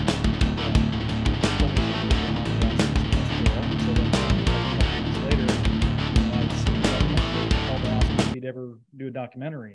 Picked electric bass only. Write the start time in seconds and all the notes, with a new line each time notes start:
0.09 D1
0.25 D1
0.41 D1
0.58 D1
0.75 D1
0.93 D1
1.09 D1
1.26 D1
1.43 G1
1.60 G1
1.76 A1
1.95 A1
2.10 D1
2.28 D1
2.46 A1
2.62 D1
2.79 D1
2.95 D1
3.12 D1
3.30 D1
3.46 D1
3.63 D1
3.80 D1
3.96 D1
4.14 C2
4.30 A1
4.46 A#1
4.65 C2
4.81 D1
4.99 D1
5.15 A1
5.32 D1
5.49 D1
5.65 D1
5.82 D1
5.99 D1
6.16 D1
6.33 D1
6.50 D1
6.67 A1
6.83 G1
7.00 A#1
7.18 A1
7.34 A1
7.51 D1
7.67 D1
7.83 A1
8.01 D1
8.18 D1